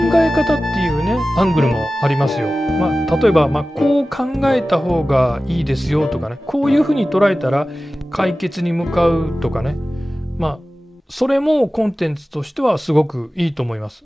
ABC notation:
X:1
M:4/4
L:1/16
Q:"Swing 16ths" 1/4=109
K:F
V:1 name="Flute"
a4 a2 b2 c'2 b2 a4 | g12 z4 | z16 | z16 |
z16 |]
V:2 name="Nylon-string guitar"
[B,FAcd]8- [B,FAcd]3 [B,FAcd] z4 | [_E,_EFGd]8- [E,EFGd]3 [E,EFGd] z4 | [C,CEBd]8- [C,CEBd]3 [C,CEBd] z4 | [D,CEFd]8- [D,CEFd]3 [D,CEFd] z4 |
[F,CEGA]16 |]
V:3 name="Fingered electric bass" clef=bass
B,,,3 B,,,3 B,,,4 F,,, z D,, z3 | z3 _E,,3 E,,4 z4 z B,,, | z3 C,,3 C,,4 G,,, z E,, z3 | z16 |
F,,,12 z4 |]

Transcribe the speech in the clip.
え方っていうねアングルもありますよ。まあ、例えば、まあ、こう考えた方がいいですよとかねこういうふうに捉えたら解決に向かうとかねまあそれもコンテンツとしてはすごくいいと思います。